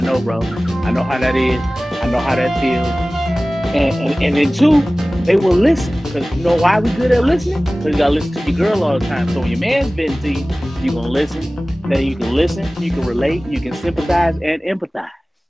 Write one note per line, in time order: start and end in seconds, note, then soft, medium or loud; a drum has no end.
0.02 0.21 G3 medium
0.02 0.21 A#3 medium
0.02 0.21 C#4 medium
0.02 0.21 F4 loud
0.02 snare medium
0.02 closed hi-hat soft
0.14 0.53 A2 medium
0.14 0.26 G3 medium
0.14 closed hi-hat medium
0.14 shekere loud
0.29 0.51 E3 medium
0.41 0.55 G3 medium
0.41 0.55 A#3 medium
0.41 0.55 C#4 medium
0.41 0.55 F4 loud
0.41 kick medium
0.41 snare medium
0.41 closed hi-hat medium
0.41 shekere soft
0.56 0.92 E2 loud
0.56 0.78 F3 medium
0.56 snare soft
0.56 closed hi-hat soft
0.68 0.94 G3 medium
0.68 0.94 A#3 medium
0.68 1.18 C4 medium
0.68 0.94 C#4 medium
0.68 0.94 F4 medium
0.68 1.19 C5 medium
0.68 closed hi-hat medium
0.68 shekere medium
0.83 1.05 F3 medium
0.83 kick medium
0.83 snare soft
0.83 closed hi-hat soft
0.95 1.09 A1 medium
0.95 closed hi-hat medium
0.95 shekere soft
1.10 1.20 C#3 medium
1.10 muted fingered electric bass stroke soft
1.10 snare soft
1.10 closed hi-hat soft
1.22 1.60 D2 medium
1.22 1.43 D3 medium
1.22 1.68 F3 medium
1.22 1.67 C4 medium
1.22 1.78 C4 medium
1.22 1.68 E4 medium
1.22 1.81 C5 medium
1.22 kick medium
1.22 snare soft
1.22 closed hi-hat medium
1.22 shekere loud
1.37 snare soft
1.37 closed hi-hat soft
1.49 1.70 C3 medium
1.49 kick medium
1.49 snare medium
1.49 closed hi-hat medium
1.49 shekere soft
1.64 1.89 A1 medium
1.64 kick medium
1.64 closed hi-hat soft
1.76 2.30 D4 medium
1.76 2.30 D5 loud
1.76 snare soft
1.76 closed hi-hat medium
1.76 shekere loud
1.91 snare medium
1.91 closed hi-hat soft
2.02 2.27 C2 medium
2.02 2.25 C3 medium
2.02 kick medium
2.02 open hi-hat medium
2.02 shekere soft
2.17 2.37 F3 medium
2.17 2.36 C4 medium
2.17 2.37 E4 medium
2.17 snare medium
2.17 closed hi-hat soft
2.29 2.55 A1 medium
2.29 2.42 E3 medium
2.29 3.07 F4 medium
2.29 3.07 F5 loud
2.29 closed hi-hat medium
2.29 shekere loud
2.44 2.66 E3 medium
2.44 closed hi-hat soft
2.55 2.72 F3 medium
2.55 2.71 C4 medium
2.55 2.71 E4 medium
2.55 kick medium
2.55 snare medium
2.55 closed hi-hat medium
2.55 shekere soft
2.70 2.97 D2 medium
2.70 2.92 F3 medium
2.70 snare soft
2.70 closed hi-hat soft
2.84 3.09 F3 medium
2.84 3.10 C4 medium
2.84 3.10 E4 medium
2.84 snare soft
2.84 closed hi-hat medium
2.84 shekere medium
2.98 3.19 E3 medium
2.98 muted fingered electric bass stroke soft
2.98 kick medium
2.98 snare soft
2.98 closed hi-hat soft
3.10 3.36 D2 loud
3.10 3.28 F4 medium
3.10 3.29 F5 loud
3.10 open hi-hat medium
3.10 shekere soft
3.26 3.35 F3 medium
3.26 4.33 E4 medium
3.26 4.34 E5 loud
3.26 closed hi-hat soft
3.36 3.75 A1 loud
3.36 3.84 F3 medium
3.36 3.58 G3 loud
3.36 3.84 G3 medium
3.36 3.84 A#3 medium
3.36 3.83 C#4 medium
3.36 kick loud
3.36 closed hi-hat medium
3.36 shekere medium
3.52 closed hi-hat soft
3.63 3.85 G3 medium
3.63 kick medium
3.63 snare medium
3.63 closed hi-hat medium
3.63 shekere soft
3.79 3.90 A1 medium
3.79 kick medium
3.79 snare soft
3.79 closed hi-hat soft
3.91 4.12 E3 medium
3.91 closed hi-hat medium
3.91 shekere loud
4.06 muted fingered electric bass stroke soft
4.06 snare medium
4.06 closed hi-hat soft
4.17 4.31 E2 loud
4.17 4.39 F3 medium
4.17 kick medium
4.17 open hi-hat medium
4.17 shekere soft
4.32 4.51 F3 medium
4.32 4.50 G3 medium
4.32 4.50 A#3 medium
4.32 4.51 C#4 loud
4.32 snare medium
4.32 closed hi-hat soft
4.43 4.83 A2 loud
4.43 4.57 G3 medium
4.43 closed hi-hat medium
4.43 shekere loud
4.59 4.80 E3 medium
4.71 4.86 F3 loud
4.71 4.86 G3 medium
4.71 4.86 A#3 medium
4.71 4.86 C#4 loud
4.71 kick medium
4.71 snare medium
4.71 closed hi-hat medium
4.71 shekere soft
4.86 5.22 E2 loud
4.86 5.08 F3 medium
4.86 closed hi-hat soft
4.98 5.24 F3 loud
4.98 5.24 G3 medium
4.98 5.24 A#3 loud
4.98 5.24 C#4 loud
4.98 snare soft
4.98 closed hi-hat medium
4.98 shekere medium
5.13 5.34 F3 medium
5.13 kick medium
5.13 snare soft
5.13 closed hi-hat soft
5.25 5.38 A1 medium
5.25 closed hi-hat medium
5.25 shekere soft
5.39 5.49 C#3 medium
5.39 muted fingered electric bass stroke soft
5.39 snare soft
5.39 closed hi-hat soft
5.51 5.90 D2 loud
5.51 5.73 D3 medium
5.51 5.98 F3 loud
5.51 5.98 C4 medium
5.51 5.98 E4 loud
5.51 kick loud
5.51 closed hi-hat medium
5.51 shekere loud
5.66 closed hi-hat soft
5.77 6.00 C3 medium
5.77 kick medium
5.77 snare medium
5.77 closed hi-hat medium
5.77 shekere soft
5.93 6.18 A1 medium
5.93 kick medium
5.93 snare soft
5.93 closed hi-hat soft
6.05 6.26 D3 medium
6.05 snare soft
6.05 closed hi-hat medium
6.05 shekere loud
6.20 snare medium
6.20 closed hi-hat soft
6.32 6.57 C2 loud
6.32 6.53 C3 medium
6.32 kick medium
6.32 open hi-hat medium
6.32 shekere soft
6.47 6.66 F3 medium
6.47 6.65 C4 medium
6.47 6.65 E4 loud
6.47 snare medium
6.47 closed hi-hat soft
6.58 6.83 A1 medium
6.58 6.71 E3 medium
6.58 closed hi-hat medium
6.58 shekere loud
6.73 6.95 E3 medium
6.73 closed hi-hat soft
6.85 7.01 F3 medium
6.85 7.01 C4 medium
6.85 7.01 E4 loud
6.85 kick medium
6.85 snare medium
6.85 closed hi-hat medium
6.85 shekere soft
7.00 7.26 D2 medium
7.00 7.22 F3 medium
7.00 snare soft
7.00 closed hi-hat soft
7.12 7.39 F3 loud
7.12 7.39 C4 medium
7.12 7.39 E4 loud
7.12 closed hi-hat medium
7.12 shekere medium
7.27 7.50 D3 medium
7.27 muted fingered electric bass stroke soft
7.27 kick medium
7.27 snare soft
7.27 closed hi-hat soft
7.39 7.65 D2 loud
7.39 open hi-hat medium
7.39 shekere soft
7.55 7.64 F3 medium
7.55 closed hi-hat soft
7.66 8.05 A1 loud
7.66 8.12 G3 loud
7.66 7.88 G3 medium
7.66 8.12 A#3 medium
7.66 8.12 C#4 medium
7.66 8.12 F4 loud
7.66 kick medium
7.66 closed hi-hat medium
7.66 shekere medium
7.81 closed hi-hat soft
7.93 8.15 G3 medium
7.93 kick medium
7.93 snare medium
7.93 closed hi-hat medium
7.93 shekere soft
8.08 8.19 A1 medium
8.08 kick medium
8.08 snare soft
8.08 closed hi-hat soft
8.20 8.42 E3 medium
8.20 closed hi-hat medium
8.20 shekere loud
8.35 muted fingered electric bass stroke soft
8.35 snare medium
8.35 closed hi-hat soft
8.47 8.61 E2 loud
8.47 8.68 F3 medium
8.47 kick medium
8.47 open hi-hat medium
8.47 shekere soft
8.60 8.80 G3 medium
8.60 8.79 A#3 medium
8.60 8.80 C#4 medium
8.60 8.80 E4 loud
8.60 snare medium
8.73 9.13 A2 loud
8.73 8.85 G3 medium
8.73 closed hi-hat medium
8.73 shekere loud
8.90 9.11 E3 medium
9.01 9.15 G3 medium
9.01 9.15 A#3 medium
9.01 9.15 C#4 medium
9.01 9.15 F4 loud
9.01 kick medium
9.01 snare medium
9.01 closed hi-hat medium
9.01 shekere soft
9.16 9.52 E2 loud
9.16 9.38 F3 medium
9.16 snare soft
9.16 closed hi-hat soft
9.27 9.53 G3 loud
9.27 9.53 A#3 medium
9.27 9.53 C#4 medium
9.27 9.53 F4 loud
9.27 snare soft
9.27 closed hi-hat medium
9.27 shekere medium
9.42 9.65 F3 medium
9.42 kick medium
9.42 snare soft
9.42 closed hi-hat soft
9.54 9.69 A1 medium
9.54 closed hi-hat medium
9.54 shekere soft
9.69 9.80 C#3 medium
9.69 muted fingered electric bass stroke soft
9.69 snare soft
9.69 closed hi-hat soft
9.81 9.95 D2 medium
9.81 10.04 D3 medium
9.81 kick medium
9.81 snare soft
9.81 closed hi-hat medium
9.81 shekere medium
10.07 10.33 D2 medium
10.07 10.30 C3 medium
10.07 snare medium
10.07 closed hi-hat medium
10.07 shekere soft
10.23 10.48 F3 medium
10.23 10.48 C4 medium
10.23 10.48 E4 medium
10.23 snare soft
10.23 closed hi-hat soft
10.35 10.62 D2 loud
10.35 10.56 D3 medium
10.35 closed hi-hat medium
10.35 shekere medium
10.50 kick medium
10.50 snare medium
10.50 closed hi-hat soft
10.62 10.76 F2 medium
10.62 10.83 C3 medium
10.62 open hi-hat medium
10.62 shekere soft
10.75 10.88 F3 medium
10.75 10.88 C4 medium
10.75 10.88 E4 loud
10.75 kick medium
10.75 snare soft
10.75 closed hi-hat soft
10.88 11.14 C2 loud
10.88 11.00 E3 medium
10.88 closed hi-hat medium
10.88 shekere medium
11.02 11.25 E3 medium
11.02 closed hi-hat soft
11.15 11.65 C2 medium
11.15 snare medium
11.15 closed hi-hat medium
11.15 shekere soft
11.30 11.56 E3 medium
11.30 11.56 A#3 medium
11.30 11.56 D4 medium
11.30 muted clean electric guitar stroke medium
11.30 snare soft
11.41 closed hi-hat medium
11.41 shekere medium
11.58 11.79 E3 medium
11.68 11.93 G2 medium
11.68 kick medium
11.68 closed hi-hat soft
11.68 shekere soft
11.84 11.97 E3 medium
11.84 11.94 F3 medium
11.84 11.97 A#3 medium
11.84 11.97 D4 loud
11.95 12.09 D2 medium
11.95 12.16 G3 medium
11.95 kick medium
11.95 closed hi-hat medium
11.95 shekere medium
12.10 closed hi-hat soft
12.21 12.47 D2 medium
12.21 12.43 G3 medium
12.21 snare medium
12.21 closed hi-hat medium
12.21 shekere soft
12.36 12.64 F3 medium
12.36 12.64 E4 medium
12.36 kick medium
12.36 snare soft
12.36 closed hi-hat soft
12.40 12.64 C4 medium
12.47 12.71 E3 medium
12.47 closed hi-hat medium
12.47 shekere medium
12.62 kick medium
12.62 snare medium
12.62 closed hi-hat soft
12.75 12.98 F3 medium
12.75 open hi-hat medium
12.75 shekere soft
12.90 13.04 F3 medium
12.90 13.04 C4 medium
12.90 13.04 E4 loud
12.90 kick medium
12.90 snare soft
13.02 13.27 C2 loud
13.02 13.15 G3 medium
13.02 kick medium
13.02 shekere medium
13.19 13.40 E3 medium
13.28 13.43 C2 loud
13.28 mid tom medium
13.28 shekere soft
13.44 13.70 A#3 medium
13.44 13.70 D4 medium
13.44 13.70 E4 medium
13.56 13.70 C3 medium
13.56 kick medium
13.56 shekere medium
13.71 13.93 G3 medium
13.71 snare medium
13.82 13.97 C2 medium
13.82 floor tom medium
13.82 shekere soft
13.98 14.08 D3 medium
13.98 14.10 A#3 medium
13.98 14.10 D4 medium
13.98 14.08 E4 medium
13.98 snare medium
14.09 14.35 D2 medium
14.09 14.26 D3 medium
14.09 14.35 F3 medium
14.09 14.35 C4 medium
14.09 14.35 E4 medium
14.09 kick medium
14.09 crash medium
14.09 shekere loud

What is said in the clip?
know, bro. I know how that is. I know how that feels. And and, and then two, they will listen. Cause you know why we good at listening? Because you gotta listen to your girl all the time. So when your man's venting to you, you're gonna listen. Then you can listen, you can relate, you can sympathize and empathize